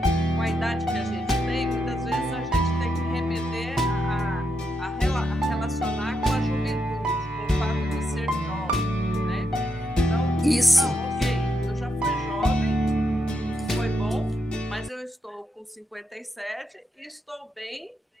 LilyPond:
<<
  \new Staff \with { instrumentName = "Upright piano" } { \time 6/8 \key d \major \tempo 4. = 48 g''4 fis''8 g''4 a''8 | b''4. b''4 r8 | r8 a''8 fis''8 a''4 b''8~ | b''4 c'''8 d'''4 fis''8~ |
fis''4 g''4 r8 b''8 | fis''2~ fis''8 r8 | }
  \new Staff \with { instrumentName = "Felt piano" } { \time 6/8 \key d \major e8 e'4 <b e' g'>8 g'4 | e8 e'4 <b e' g'>8 g'4 | fis8 d'4 <a d' a'>8 a'4 | fis8 d'4 <a d' a'>8 a'4 |
e8 e'4 <b e' g'>8 g'4 | a8 d'4 <a d' fis'>8 fis'4 | }
  \new Staff \with { instrumentName = "Twelve-string acoustic guitar" } { \time 6/8 \key d \major <e, b, e g b g'>4 <e g b g'>8 <e, b, e g b g'>4 <e g b g'>8 | <e, b, e g b g'>4 <e g b g'>8 <e, b, e g b g'>4 <e g b g'>8 | <d a d' fis'>4 <d a d' fis'>8 <d a d' fis'>4 <a d' fis'>8 | <d a d' fis'>4 <d a d' fis'>8 <d a d' fis'>4 <a d' fis'>8 |
<e, b, e g b g'>4 <e g b g'>8 <e, b, e g b g'>4 <e g b g'>8 | <d a d' fis'>4 <d a d' fis'>8 <d a d' fis'>4 <a d' fis'>8 | }
  \new Staff \with { instrumentName = "Cello" } { \clef bass \time 6/8 \key d \major b,4 a,8 b,4 c8 | e4. e4 r8 | r8 c8 a,8 d4 d8~ | d4 e8 fis4 b,8~ |
b,4 b,4 r8 d8 | a,2~ a,8 r8 | }
  \new Staff \with { instrumentName = "Fingered electric bass" } { \clef bass \time 6/8 \key d \major e,4. b,,4. | e,4. b,,4. | d,4. a,,4. | d,4. a,,4. |
e,4. b,,4. | d,4. a,,4. | }
  \new DrumStaff \with { instrumentName = "Drums" } \drummode { \time 6/8 <hh bd>8 hh8 hh8 <hh bd sn>8 hh8 hh8 | <hh bd>8 hh8 hh8 <hh sn>8 hh8 hh8 | <hh bd>8 hh8 hh8 <hh bd sn>8 hh8 hh8 | <hh bd>8 hh8 hh8 <hh bd sn>8 hh8 hh8 |
<hh bd>8 hh8 hh8 <hh bd sn>8 hh8 hh8 | <hh bd>8 hh8 hh8 <hh sn>8 hh8 hh8 | }
>>